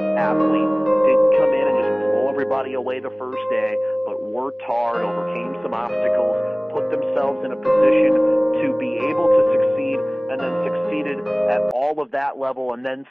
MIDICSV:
0, 0, Header, 1, 2, 480
1, 0, Start_track
1, 0, Key_signature, -4, "major"
1, 0, Tempo, 899550
1, 461, Tempo, 974026
1, 940, Time_signature, 6, 3, 24, 8
1, 1421, Tempo, 1032702
1, 1901, Tempo, 1088929
1, 2381, Key_signature, -4, "minor"
1, 2381, Tempo, 943396
1, 2861, Tempo, 888889
1, 4301, Tempo, 916031
1, 5261, Tempo, 862069
1, 6004, End_track
2, 0, Start_track
2, 0, Title_t, "Harp"
2, 0, Program_c, 0, 46
2, 0, Note_on_c, 0, 39, 43
2, 0, Note_on_c, 0, 55, 35
2, 0, Note_on_c, 0, 60, 35
2, 0, Note_on_c, 0, 63, 32
2, 0, Note_on_c, 0, 65, 37
2, 0, Note_on_c, 0, 75, 57
2, 0, Note_on_c, 0, 77, 69
2, 92, Note_off_c, 0, 39, 0
2, 98, Note_on_c, 0, 39, 42
2, 124, Note_on_c, 0, 56, 32
2, 154, Note_on_c, 0, 58, 35
2, 178, Note_off_c, 0, 65, 0
2, 184, Note_on_c, 0, 65, 35
2, 195, Note_off_c, 0, 55, 0
2, 210, Note_off_c, 0, 60, 0
2, 212, Note_on_c, 0, 73, 61
2, 224, Note_off_c, 0, 63, 0
2, 458, Note_on_c, 0, 72, 60
2, 694, Note_on_c, 0, 70, 58
2, 830, Note_on_c, 0, 44, 35
2, 851, Note_off_c, 0, 56, 0
2, 857, Note_on_c, 0, 56, 32
2, 866, Note_off_c, 0, 72, 0
2, 882, Note_on_c, 0, 60, 30
2, 902, Note_off_c, 0, 65, 0
2, 904, Note_off_c, 0, 39, 0
2, 908, Note_on_c, 0, 65, 29
2, 930, Note_off_c, 0, 58, 0
2, 936, Note_on_c, 0, 68, 53
2, 957, Note_off_c, 0, 70, 0
2, 957, Note_off_c, 0, 73, 0
2, 1659, Note_on_c, 0, 72, 49
2, 1702, Note_off_c, 0, 77, 0
2, 1901, Note_off_c, 0, 75, 0
2, 2349, Note_off_c, 0, 44, 0
2, 2382, Note_on_c, 0, 77, 61
2, 2384, Note_on_c, 0, 41, 41
2, 2629, Note_off_c, 0, 56, 0
2, 2635, Note_on_c, 0, 56, 33
2, 2730, Note_off_c, 0, 60, 0
2, 2756, Note_off_c, 0, 65, 0
2, 2785, Note_off_c, 0, 68, 0
2, 2866, Note_on_c, 0, 48, 30
2, 2867, Note_on_c, 0, 75, 56
2, 3105, Note_on_c, 0, 46, 28
2, 3334, Note_off_c, 0, 48, 0
2, 3340, Note_on_c, 0, 48, 34
2, 3506, Note_off_c, 0, 46, 0
2, 3574, Note_off_c, 0, 56, 0
2, 3580, Note_on_c, 0, 56, 33
2, 3588, Note_off_c, 0, 72, 0
2, 3815, Note_on_c, 0, 39, 40
2, 3818, Note_on_c, 0, 72, 59
2, 3835, Note_off_c, 0, 48, 0
2, 3838, Note_off_c, 0, 41, 0
2, 3838, Note_off_c, 0, 56, 0
2, 4068, Note_on_c, 0, 58, 34
2, 4302, Note_on_c, 0, 46, 31
2, 4454, Note_off_c, 0, 77, 0
2, 4531, Note_off_c, 0, 72, 0
2, 4535, Note_on_c, 0, 44, 30
2, 4539, Note_on_c, 0, 72, 58
2, 4775, Note_off_c, 0, 46, 0
2, 4782, Note_on_c, 0, 46, 32
2, 4948, Note_off_c, 0, 44, 0
2, 4953, Note_off_c, 0, 75, 0
2, 5020, Note_off_c, 0, 58, 0
2, 5026, Note_on_c, 0, 58, 37
2, 5268, Note_on_c, 0, 77, 63
2, 5272, Note_on_c, 0, 41, 44
2, 5281, Note_off_c, 0, 39, 0
2, 5284, Note_off_c, 0, 58, 0
2, 5285, Note_off_c, 0, 46, 0
2, 5520, Note_on_c, 0, 56, 35
2, 5749, Note_on_c, 0, 48, 32
2, 5753, Note_on_c, 0, 75, 65
2, 6004, Note_off_c, 0, 41, 0
2, 6004, Note_off_c, 0, 48, 0
2, 6004, Note_off_c, 0, 56, 0
2, 6004, Note_off_c, 0, 72, 0
2, 6004, Note_off_c, 0, 75, 0
2, 6004, Note_off_c, 0, 77, 0
2, 6004, End_track
0, 0, End_of_file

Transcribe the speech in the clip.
athlete, didn't come in and just blow everybody away the first day, but worked hard, overcame some obstacles, put themselves in a position to be able to succeed, and then succeeded at all of that level and then